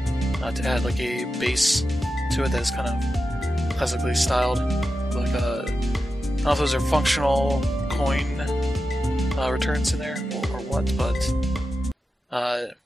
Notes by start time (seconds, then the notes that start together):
Already playing: C2 C3 C4 D4 A4 F5
0.06 C4, low conga, cabasa
0.21 G3, open hi-hat, high conga, cabasa
0.34 kick, cross-stick, open hi-hat, cabasa
0.50 cabasa
0.62 A3, cabasa
0.76 C4, open hi-hat, muted conga, high conga, cabasa
0.89 kick, open hi-hat, low conga, cabasa
1.06 cabasa
1.18 D4, cabasa, claves
1.33 A3, open hi-hat, cabasa
1.46 A4, kick, cross-stick, open hi-hat, cabasa
1.62 cabasa
1.74 D2 D4, low conga, cabasa
1.89 open hi-hat, cabasa
2.02 C2 A5, kick, open hi-hat, high conga, cabasa
2.11 D#3
2.17 cabasa, claves
2.30 C4, low conga, cabasa
2.42 G3 G5, open hi-hat
2.46 high conga, cabasa
2.58 G4 G5, kick, cross-stick, open hi-hat, cabasa
2.74 cabasa
2.86 A#3, cabasa
3.01 C4, open hi-hat, muted conga, cabasa
3.14 G1 F5, kick, open hi-hat, cabasa
3.30 low conga, cabasa
3.41 D#2 F4, muted conga, cabasa, claves
3.57 A#3, open hi-hat, high conga, cabasa
3.70 A#4, kick, cross-stick, open hi-hat, cabasa
3.86 high conga, cabasa
3.98 D4, cabasa
4.14 open hi-hat, cabasa
4.26 C2 D#5, kick, open hi-hat, high conga, cabasa
4.42 cabasa, claves
4.54 C4, low conga, cabasa
4.70 G3, open hi-hat, high conga, cabasa
4.82 C4 D5, kick, cross-stick, open hi-hat, cabasa
4.99 cabasa
5.11 A#3 D#5, cabasa
5.25 C4, open hi-hat, muted conga, high conga, cabasa
5.39 kick, open hi-hat, cabasa
5.54 cabasa
5.67 G1 F4, cabasa, claves
5.82 A#3, open hi-hat, cabasa
5.95 A#4, kick, cross-stick, open hi-hat, cabasa
6.11 cabasa
6.23 G1 D4, cabasa
6.38 open hi-hat, cabasa
6.45 D5
6.51 C2 C5, kick, open hi-hat, high conga, cabasa
6.65 F5, cabasa, claves
6.78 C4, low conga, cabasa
6.94 G3 D4, open hi-hat, high conga, cabasa
7.07 kick, cross-stick, open hi-hat, cabasa
7.22 A4, cabasa
7.35 A3, cabasa
7.50 C4, open hi-hat, muted conga, cabasa
7.63 G1 D5, kick, open hi-hat, cabasa
7.79 low conga, cabasa
7.90 C2 F4, muted conga, cabasa, claves
8.06 A3, open hi-hat, high conga, cabasa
8.19 A4, kick, cross-stick, open hi-hat, cabasa
8.34 high conga, cabasa
8.47 D4 A4, cabasa
8.62 open hi-hat, cabasa
8.75 C2, kick, open hi-hat, high conga, cabasa
8.90 open hi-hat, cabasa, claves
9.03 C4, low conga, cabasa
9.18 G3, open hi-hat, high conga, cabasa
9.31 kick, cross-stick, open hi-hat, cabasa
9.47 cabasa
9.59 A3, cabasa
9.74 C4, open hi-hat, muted conga, high conga, cabasa
9.87 kick, open hi-hat, low conga, cabasa
10.03 open hi-hat, cabasa
10.15 G3, cabasa, claves
10.31 C5, open hi-hat, cabasa
10.43 G4, kick, cross-stick, open hi-hat, cabasa
10.59 open hi-hat, cabasa
10.71 C2 G3, low conga, cabasa
10.87 open hi-hat, muted conga, cabasa
10.99 C2 C5, kick, open hi-hat, impact, high conga, cabasa
11.15 cabasa, claves
11.27 C4, muted conga, low conga, cabasa
11.43 G3, open hi-hat, high conga, cabasa
11.56 kick, cross-stick, open hi-hat, cabasa
11.71 cabasa
11.84 A#3, cabasa